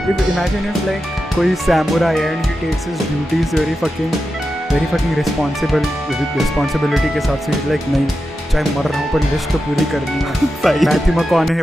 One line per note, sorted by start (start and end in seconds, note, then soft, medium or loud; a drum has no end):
0.00 0.11 F#1 medium
0.00 0.20 E3 medium
0.00 0.18 F#3 medium
0.00 0.19 A#3 medium
0.00 0.18 C#4 medium
0.00 0.20 C#4 medium
0.00 0.17 E4 medium
0.00 0.16 A#4 medium
0.00 1.04 F#5 loud
0.04 floor tom medium
0.18 0.55 D2 medium
0.18 0.46 D3 medium
0.18 0.47 A3 medium
0.18 0.48 D4 medium
0.18 0.48 F#4 loud
0.18 kick loud
0.18 crash loud
0.47 0.74 D3 medium
0.47 0.73 A3 medium
0.47 0.75 D4 medium
0.47 0.75 F#4 medium
0.47 kick medium
0.47 ride medium
0.75 1.12 D2 medium
0.75 1.01 D3 loud
0.75 1.02 A3 loud
0.75 1.02 D4 loud
0.75 1.03 F#4 loud
0.75 snare loud
0.75 ride loud
1.03 1.30 D3 medium
1.03 1.30 A3 medium
1.03 1.31 D4 medium
1.03 1.31 F#4 medium
1.03 1.57 D5 medium
1.03 ride medium
1.17 kick medium
1.31 1.50 D2 medium
1.31 1.59 D3 medium
1.31 1.59 A3 medium
1.31 1.60 D4 loud
1.31 1.61 F#4 loud
1.31 kick loud
1.31 ride medium
1.60 1.78 D2 medium
1.60 1.86 D3 medium
1.60 1.87 A3 medium
1.60 1.88 D4 loud
1.60 1.88 F#4 loud
1.60 2.18 C#5 medium
1.60 ride medium
1.87 2.25 D#2 medium
1.87 2.15 D3 medium
1.87 2.15 A3 loud
1.87 2.16 D4 loud
1.87 2.16 F#4 loud
1.87 snare loud
1.87 ride medium
2.15 2.43 D3 medium
2.15 2.43 A3 medium
2.15 2.43 D4 medium
2.15 2.43 F#4 medium
2.15 2.68 D#5 medium
2.15 ride medium
2.43 2.81 E1 medium
2.43 2.71 E2 medium
2.43 2.72 B2 loud
2.43 2.72 E3 loud
2.43 2.72 G#3 loud
2.43 2.73 B3 medium
2.43 2.72 E4 medium
2.43 2.73 G#4 loud
2.43 kick loud
2.43 ride medium
2.72 2.98 E2 medium
2.72 2.99 B2 medium
2.72 3.00 E3 medium
2.72 3.01 G#3 medium
2.72 3.01 B3 loud
2.72 3.00 E4 medium
2.72 3.02 G#4 medium
2.72 kick medium
2.72 ride medium
2.99 3.38 E1 medium
2.99 3.26 E2 loud
2.99 3.28 B2 medium
2.99 3.28 E3 loud
2.99 3.28 G#3 loud
2.99 3.29 B3 loud
2.99 3.28 E4 loud
2.99 3.29 G#4 loud
2.99 snare loud
2.99 ride medium
3.28 3.55 E2 medium
3.28 3.56 B2 medium
3.28 3.57 E3 medium
3.28 3.57 G#3 medium
3.28 3.58 B3 medium
3.28 3.56 E4 medium
3.28 3.58 G#4 medium
3.28 ride medium
3.43 kick medium
3.56 3.75 E1 medium
3.56 3.84 E2 loud
3.56 3.84 B2 medium
3.56 3.85 E3 loud
3.56 3.86 G#3 loud
3.56 3.86 B3 medium
3.56 3.83 E4 medium
3.56 3.87 G#4 medium
3.56 kick loud
3.56 ride loud
3.85 4.04 E1 medium
3.85 4.11 E2 medium
3.85 4.12 B2 medium
3.85 4.12 E3 medium
3.85 4.12 G#3 medium
3.85 4.13 B3 medium
3.85 4.12 E4 medium
3.85 4.14 G#4 medium
3.85 ride medium
4.12 4.51 C#2 medium
4.12 4.39 E2 medium
4.12 4.40 B2 loud
4.12 4.41 E3 medium
4.12 4.41 G#3 loud
4.12 4.41 B3 loud
4.12 4.41 E4 loud
4.12 4.42 G#4 loud
4.12 snare loud
4.12 ride medium
4.34 4.39 E5 medium
4.40 4.68 E2 medium
4.40 4.68 B2 medium
4.40 4.69 E3 medium
4.40 4.69 G#3 medium
4.40 4.69 B3 medium
4.40 4.69 E4 medium
4.40 4.69 G#4 medium
4.40 5.22 F#5 loud
4.40 ride medium
4.69 5.07 D2 medium
4.69 4.96 D3 medium
4.69 4.97 F#3 loud
4.69 4.97 A3 loud
4.69 4.97 D4 medium
4.69 4.98 F#4 loud
4.69 4.98 A4 loud
4.69 kick loud
4.69 crash medium
4.97 5.24 D3 medium
4.97 5.25 F#3 medium
4.97 5.24 A3 medium
4.97 5.25 D4 medium
4.97 5.25 F#4 loud
4.97 5.26 A4 medium
4.97 kick medium
4.97 ride medium
5.25 5.64 D2 medium
5.25 5.52 D3 medium
5.25 5.54 F#3 loud
5.25 5.53 A3 loud
5.25 5.54 D4 loud
5.25 5.54 F#4 loud
5.25 5.55 A4 loud
5.25 snare loud
5.25 ride loud
5.54 5.82 D3 medium
5.54 5.82 F#3 medium
5.54 5.82 A3 medium
5.54 5.83 D4 medium
5.54 5.84 F#4 loud
5.54 5.83 A4 loud
5.54 5.69 D5 medium
5.54 ride medium
5.69 5.84 E5 medium
5.69 kick medium
5.83 6.02 D2 loud
5.83 6.08 D3 medium
5.83 6.10 F#3 medium
5.83 6.09 A3 medium
5.83 6.09 D4 loud
5.83 6.10 F#4 loud
5.83 6.11 A4 loud
5.83 6.10 D5 medium
5.83 kick loud
5.83 ride loud
6.09 6.30 D2 medium
6.09 6.36 D3 medium
6.09 6.38 F#3 medium
6.09 6.37 A3 medium
6.09 6.37 D4 medium
6.09 6.38 F#4 medium
6.09 6.39 A4 medium
6.09 6.37 F#5 loud
6.09 ride medium
6.37 6.77 D2 medium
6.37 6.65 D3 medium
6.37 6.67 F#3 medium
6.37 6.66 A3 medium
6.37 6.67 D4 loud
6.37 6.67 F#4 loud
6.37 6.68 A4 loud
6.37 6.64 C#5 medium
6.37 snare loud
6.37 ride medium
6.64 6.94 D3 medium
6.64 6.95 F#3 medium
6.64 6.94 A3 medium
6.64 6.95 F#4 medium
6.64 6.91 D5 medium
6.68 6.95 D4 medium
6.68 6.95 A4 loud
6.68 ride medium
6.92 7.22 E2 medium
6.92 7.23 B2 medium
6.92 7.23 E3 loud
6.92 8.60 E5 medium
6.96 7.33 E1 loud
6.96 7.23 G#3 loud
6.96 7.24 B3 loud
6.96 7.24 E4 medium
6.96 7.25 G#4 loud
6.96 kick loud
6.96 ride medium
7.23 7.50 E2 medium
7.23 7.51 B2 medium
7.23 7.51 E3 medium
7.23 7.52 G#3 medium
7.23 7.52 B3 medium
7.23 7.51 E4 medium
7.23 7.53 G#4 medium
7.23 kick medium
7.23 ride medium
7.51 7.90 E1 medium
7.51 7.78 E2 medium
7.51 7.78 B2 loud
7.51 7.79 E3 loud
7.51 7.80 G#3 loud
7.51 7.80 B3 loud
7.51 7.79 E4 loud
7.51 7.80 G#4 loud
7.51 snare loud
7.51 ride medium
7.79 8.06 E2 medium
7.79 8.07 B2 medium
7.79 8.07 E3 medium
7.79 8.08 G#3 medium
7.79 8.09 B3 medium
7.79 8.08 E4 medium
7.79 8.09 G#4 medium
7.79 ride medium
7.95 kick medium
8.07 8.28 E1 medium
8.07 8.35 E2 medium
8.07 8.36 B2 medium
8.07 8.36 E3 loud
8.07 8.37 G#3 medium
8.07 8.37 B3 loud
8.07 8.36 E4 loud
8.07 8.38 G#4 loud
8.07 kick loud
8.07 ride medium
8.36 8.56 E1 medium
8.36 8.63 E2 medium
8.36 8.64 B2 medium
8.36 8.64 E3 medium
8.36 8.65 G#3 medium
8.36 8.66 B3 medium
8.36 8.63 E4 medium
8.36 8.66 G#4 medium
8.36 ride medium
8.64 9.02 D#2 medium
8.64 8.90 E2 medium
8.64 8.91 B2 medium
8.64 8.92 E3 loud
8.64 8.92 G#3 medium
8.64 8.93 B3 medium
8.64 8.92 E4 medium
8.64 8.93 G#4 loud
8.64 snare loud
8.64 ride medium
8.91 9.19 E2 medium
8.91 9.20 B2 medium
8.91 9.20 E3 medium
8.91 9.20 G#3 medium
8.91 9.21 B3 medium
8.91 9.21 E4 medium
8.91 9.21 G#4 medium
8.91 10.07 A5 loud
8.91 ride medium
8.97 10.04 A4 medium
9.20 9.58 D2 medium
9.20 9.47 D3 medium
9.20 9.48 F#3 medium
9.20 9.48 A3 loud
9.20 9.49 D4 loud
9.20 9.49 F#4 loud
9.20 9.49 A4 loud
9.20 kick loud
9.20 crash medium
9.49 9.76 D3 medium
9.49 9.76 F#3 medium
9.49 9.77 A3 medium
9.49 9.77 D4 medium
9.49 9.78 F#4 medium
9.49 9.77 A4 medium
9.49 kick medium
9.49 ride medium
9.77 10.15 D2 medium
9.77 10.03 D3 medium
9.77 10.05 F#3 medium
9.77 10.04 A3 medium
9.77 10.05 D4 loud
9.77 10.06 F#4 loud
9.77 10.06 A4 loud
9.77 snare loud
9.77 ride medium
10.05 10.32 D3 medium
10.05 10.32 F#3 medium
10.05 10.32 A3 medium
10.05 10.33 D4 medium
10.05 10.34 F#4 medium
10.05 10.60 F#4 medium
10.05 10.34 A4 medium
10.05 10.63 F#5 loud
10.05 ride medium
10.21 kick medium
10.33 10.53 D2 medium
10.33 10.60 D3 medium
10.33 10.62 F#3 medium
10.33 10.60 A3 loud
10.33 10.61 D4 loud
10.33 10.62 F#4 loud
10.33 10.63 A4 loud
10.33 kick loud
10.33 ride loud
10.61 10.82 D2 medium
10.61 10.87 D3 medium
10.61 10.90 F#3 medium
10.61 10.88 A3 medium
10.61 10.89 D4 medium
10.61 11.17 E4 medium
10.61 10.89 F#4 loud
10.61 10.92 A4 medium
10.61 11.16 E5 medium
10.61 ride medium
10.88 11.29 D2 medium
10.88 11.18 D3 medium
10.88 11.18 F#3 loud
10.88 11.18 A3 loud
10.88 11.19 D4 loud
10.88 11.19 F#4 loud
10.88 snare loud
10.88 ride medium
10.93 11.20 A4 loud
11.19 11.46 D3 medium
11.19 11.46 F#3 medium
11.19 11.46 A3 medium
11.19 11.47 D4 medium
11.19 11.47 F#4 medium
11.19 11.48 G#4 medium
11.19 11.47 A4 loud
11.19 11.48 G#5 loud
11.19 ride medium